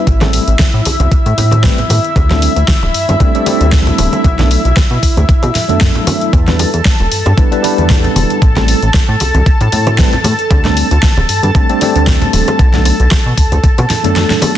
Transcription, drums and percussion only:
0.07 kick, closed hi-hat
0.21 snare, closed hi-hat, muted conga, high conga, low conga
0.33 open hi-hat
0.48 closed hi-hat
0.59 kick, snare, closed hi-hat, muted conga, high conga
0.85 open hi-hat, muted conga
1.00 closed hi-hat, high conga
1.12 kick, closed hi-hat
1.26 closed hi-hat, muted conga
1.38 open hi-hat, low conga
1.51 closed hi-hat, muted conga, high conga
1.64 kick, snare, closed hi-hat
1.78 closed hi-hat, low conga
1.90 open hi-hat, muted conga, high conga
2.04 closed hi-hat
2.16 kick, closed hi-hat, muted conga
2.31 snare, closed hi-hat, high conga, low conga
2.42 open hi-hat
2.56 closed hi-hat, muted conga
2.68 kick, snare, closed hi-hat, high conga
2.83 muted conga
2.94 open hi-hat
3.09 closed hi-hat, high conga
3.20 kick, closed hi-hat, muted conga
3.35 closed hi-hat
3.46 open hi-hat, muted conga
3.61 closed hi-hat, high conga
3.72 kick, snare, closed hi-hat, low conga
3.87 closed hi-hat, muted conga, low conga
3.98 open hi-hat, high conga
4.13 closed hi-hat, muted conga
4.24 kick, closed hi-hat
4.39 snare, closed hi-hat, high conga, low conga
4.51 open hi-hat, muted conga
4.65 closed hi-hat
4.77 kick, snare, closed hi-hat, muted conga, high conga
5.03 kick, open hi-hat
5.17 closed hi-hat, muted conga, high conga
5.29 kick, closed hi-hat
5.43 closed hi-hat, muted conga
5.55 snare, open hi-hat, low conga
5.69 closed hi-hat, high conga
5.81 kick, snare, closed hi-hat, muted conga
5.95 closed hi-hat, low conga
6.07 open hi-hat, muted conga, high conga
6.21 closed hi-hat
6.33 kick, closed hi-hat, muted conga
6.48 snare, closed hi-hat, high conga, low conga
6.59 open hi-hat, muted conga
6.74 closed hi-hat
6.85 kick, snare, closed hi-hat, high conga
7.00 muted conga
7.12 open hi-hat
7.26 closed hi-hat, muted conga, high conga
7.38 kick, closed hi-hat
7.52 closed hi-hat
7.64 open hi-hat, muted conga
7.78 closed hi-hat, high conga
7.90 kick, snare, closed hi-hat, muted conga, low conga
8.04 closed hi-hat, low conga
8.16 open hi-hat, high conga
8.30 closed hi-hat, muted conga
8.42 kick, closed hi-hat
8.56 snare, closed hi-hat, muted conga, high conga, low conga
8.68 open hi-hat
8.82 closed hi-hat
8.94 kick, snare, closed hi-hat, muted conga, high conga
9.20 open hi-hat, muted conga
9.34 closed hi-hat, high conga
9.46 kick, closed hi-hat
9.61 closed hi-hat, muted conga
9.72 open hi-hat, low conga
9.86 closed hi-hat, muted conga, high conga
9.98 kick, snare, closed hi-hat
10.13 closed hi-hat, low conga
10.24 open hi-hat, muted conga, high conga
10.39 closed hi-hat
10.51 kick, closed hi-hat, muted conga
10.64 snare, closed hi-hat, high conga, low conga
10.77 open hi-hat
10.91 closed hi-hat, muted conga
11.03 kick, snare, closed hi-hat, high conga
11.17 muted conga
11.29 open hi-hat
11.43 closed hi-hat, high conga
11.55 kick, closed hi-hat, muted conga
11.69 closed hi-hat
11.81 open hi-hat, muted conga
11.96 closed hi-hat, high conga
12.07 kick, snare, closed hi-hat, low conga
12.22 closed hi-hat, muted conga, low conga
12.33 open hi-hat, high conga
12.48 closed hi-hat, muted conga
12.59 kick, closed hi-hat
12.73 snare, closed hi-hat, high conga, low conga
12.85 open hi-hat, muted conga
13.00 closed hi-hat
13.11 kick, snare, closed hi-hat, muted conga, high conga
13.38 kick, open hi-hat
13.52 closed hi-hat, muted conga, high conga
13.64 kick, closed hi-hat
13.78 closed hi-hat, muted conga
13.90 snare, open hi-hat, low conga
14.04 closed hi-hat, high conga
14.16 snare, closed hi-hat, muted conga
14.30 snare, closed hi-hat, low conga
14.42 open hi-hat, muted conga, high conga

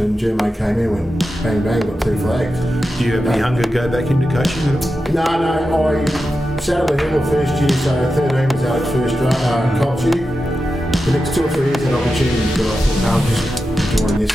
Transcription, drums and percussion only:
0.40 kick
1.21 snare
1.81 kick
2.02 kick
2.83 snare
3.34 kick
3.64 kick
4.45 snare
5.06 kick
5.26 kick
6.07 snare
6.58 kick
6.88 kick
7.69 snare
8.30 kick
8.50 kick
9.31 snare
9.83 kick
10.12 kick
10.94 snare
11.54 kick
11.75 kick
12.56 snare
12.96 high tom
13.07 kick, high tom
13.17 mid tom
13.27 mid tom
13.37 snare
13.57 closed hi-hat
13.77 snare
13.98 closed hi-hat
14.08 closed hi-hat

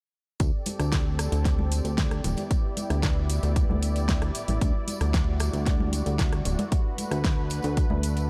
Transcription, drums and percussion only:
0.40 kick, closed hi-hat, tambourine
0.66 open hi-hat, tambourine, high conga
0.80 cross-stick, closed hi-hat, tambourine
0.92 kick, snare, closed hi-hat, tambourine
1.19 cross-stick, open hi-hat, tambourine
1.32 closed hi-hat, tambourine
1.45 kick, snare, closed hi-hat, tambourine
1.59 high conga
1.72 open hi-hat, tambourine
1.85 closed hi-hat, tambourine
1.98 kick, snare, closed hi-hat, tambourine
2.11 cross-stick, closed hi-hat
2.24 open hi-hat, tambourine, low conga
2.37 closed hi-hat, tambourine, high conga
2.51 kick, closed hi-hat, tambourine
2.77 open hi-hat, tambourine, high conga
2.90 cross-stick, closed hi-hat, tambourine
3.03 kick, snare, closed hi-hat, tambourine
3.29 open hi-hat, tambourine
3.43 closed hi-hat, tambourine
3.56 kick, closed hi-hat, tambourine
3.71 high conga
3.83 open hi-hat, tambourine
3.96 closed hi-hat, tambourine
4.09 kick, snare, closed hi-hat, tambourine
4.22 cross-stick, closed hi-hat
4.35 open hi-hat, tambourine
4.48 open hi-hat, tambourine, high conga
4.61 kick, closed hi-hat, tambourine
4.87 open hi-hat, tambourine, high conga
5.01 cross-stick, closed hi-hat, tambourine
5.13 kick, snare, closed hi-hat, tambourine
5.40 cross-stick, open hi-hat, tambourine
5.53 closed hi-hat, tambourine
5.66 kick, snare, closed hi-hat, tambourine
5.80 high conga
5.93 open hi-hat, tambourine
6.06 closed hi-hat, tambourine
6.19 kick, snare, closed hi-hat, tambourine
6.33 cross-stick, closed hi-hat
6.45 open hi-hat, tambourine, low conga
6.59 closed hi-hat, tambourine, high conga
6.72 kick, closed hi-hat, tambourine
6.98 open hi-hat, tambourine, high conga
7.11 cross-stick, closed hi-hat, tambourine
7.25 kick, snare, closed hi-hat, tambourine
7.50 open hi-hat, tambourine
7.63 closed hi-hat, tambourine
7.77 kick, closed hi-hat, tambourine
7.90 high conga
8.03 open hi-hat, tambourine
8.17 closed hi-hat, tambourine

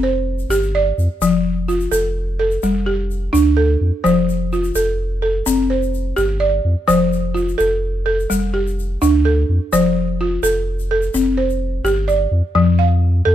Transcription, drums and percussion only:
0.39 shaker
0.51 shaker
0.63 shaker
0.99 shaker
1.22 shaker
1.69 shaker
1.80 shaker
1.92 shaker
2.51 shaker
2.63 shaker
3.11 shaker
3.35 shaker
4.05 shaker
4.29 shaker
4.53 shaker
4.64 shaker
4.75 shaker
5.47 shaker
5.83 shaker
5.94 shaker
6.17 shaker
6.89 shaker
7.13 shaker
7.37 shaker
7.49 shaker
7.60 shaker
8.20 shaker
8.31 shaker
8.67 shaker
8.79 shaker
9.02 shaker
9.73 shaker
10.44 shaker
10.79 shaker
11.02 shaker
11.14 shaker
11.50 shaker
11.85 shaker
12.09 shaker

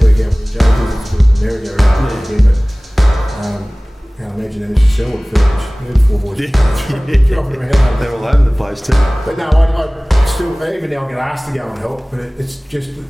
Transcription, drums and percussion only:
0.01 kick, closed hi-hat, shaker
0.16 shaker
0.31 open hi-hat, shaker
0.46 shaker
0.60 kick, snare, clap, tambourine, shaker
0.76 shaker
0.91 open hi-hat, shaker
1.05 shaker
1.20 kick, closed hi-hat, shaker
1.35 shaker
1.50 open hi-hat, shaker
1.65 shaker
1.79 kick, snare, clap, closed hi-hat, tambourine, shaker
1.94 shaker
2.09 open hi-hat, shaker
2.24 shaker
2.39 kick, closed hi-hat, shaker
2.54 shaker
2.69 open hi-hat, shaker
2.83 shaker
2.98 kick, snare, clap, closed hi-hat, tambourine, shaker
3.13 shaker
3.28 open hi-hat, shaker
3.43 shaker
4.77 kick, crash
5.06 closed hi-hat
5.36 kick, snare, clap, closed hi-hat, tambourine
5.66 closed hi-hat
5.95 kick, closed hi-hat
6.25 closed hi-hat
6.54 kick, snare, clap, closed hi-hat, tambourine
6.84 closed hi-hat
7.14 kick, closed hi-hat
7.44 closed hi-hat
7.73 kick, snare, clap, closed hi-hat, tambourine
8.03 closed hi-hat
8.33 kick, closed hi-hat
8.63 closed hi-hat
8.92 kick, snare, clap, tambourine
9.22 closed hi-hat
9.52 kick, closed hi-hat
9.81 closed hi-hat
10.11 kick, snare, clap, closed hi-hat, tambourine
10.41 closed hi-hat

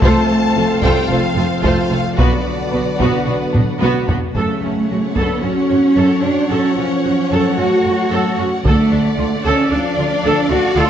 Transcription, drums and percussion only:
0.02 taiko
0.82 taiko
1.64 taiko
2.18 taiko
3.00 taiko
3.54 taiko low-mid
3.82 taiko high
4.09 taiko low
4.35 taiko
5.16 taiko
8.65 taiko

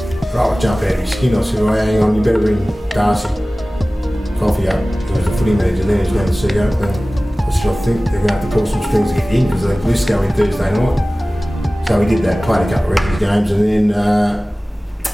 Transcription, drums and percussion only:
0.00 closed hi-hat
0.22 kick, closed hi-hat, crash
0.45 closed hi-hat
0.67 closed hi-hat
0.90 kick, closed hi-hat
1.12 finger snap, closed hi-hat
1.34 closed hi-hat
1.42 closed hi-hat
1.49 closed hi-hat
1.57 closed hi-hat
1.68 cross-stick
1.79 closed hi-hat
2.02 kick, closed hi-hat
2.24 closed hi-hat
2.35 cross-stick
2.46 closed hi-hat
2.69 kick, open hi-hat
2.91 finger snap, closed hi-hat
3.13 kick, closed hi-hat
3.21 cross-stick, closed hi-hat
3.28 closed hi-hat
3.36 closed hi-hat
3.58 closed hi-hat
3.81 kick, closed hi-hat
4.03 closed hi-hat
4.25 closed hi-hat
4.48 kick, closed hi-hat
4.70 finger snap, closed hi-hat
4.93 closed hi-hat
5.00 closed hi-hat
5.08 closed hi-hat
5.15 closed hi-hat
5.27 cross-stick
5.38 closed hi-hat
5.60 kick, closed hi-hat
5.82 closed hi-hat
6.05 closed hi-hat
6.27 kick, closed hi-hat
6.49 finger snap, closed hi-hat
6.72 kick, closed hi-hat
6.83 cross-stick
6.94 closed hi-hat
7.17 closed hi-hat
7.39 kick, closed hi-hat
7.61 closed hi-hat
7.84 closed hi-hat
8.06 kick, closed hi-hat
8.28 finger snap, closed hi-hat
8.51 closed hi-hat
8.58 closed hi-hat
8.66 closed hi-hat
8.73 closed hi-hat
8.84 cross-stick
8.96 closed hi-hat
9.18 kick, closed hi-hat
9.40 closed hi-hat
9.52 cross-stick
9.63 closed hi-hat
9.85 kick, open hi-hat
10.08 finger snap, closed hi-hat
10.30 kick, closed hi-hat
10.37 cross-stick, closed hi-hat
10.45 closed hi-hat
10.52 closed hi-hat
10.75 closed hi-hat
10.97 kick, closed hi-hat
11.19 closed hi-hat
11.42 closed hi-hat
11.64 kick, closed hi-hat
11.87 finger snap, closed hi-hat
12.09 closed hi-hat
12.17 closed hi-hat
12.24 closed hi-hat
12.31 closed hi-hat
12.43 cross-stick
12.54 closed hi-hat
12.76 kick, closed hi-hat
12.99 closed hi-hat

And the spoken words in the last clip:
I would jump out of his skin. I said, well, hang on, you better bring Darcy Coffee up, who was the footy manager then, he's now the CEO Claremont. I said, I think they're going to have to pull some strings to get in because the list go in Thursday night. So we did that, played a couple of Reddies games, and then uh,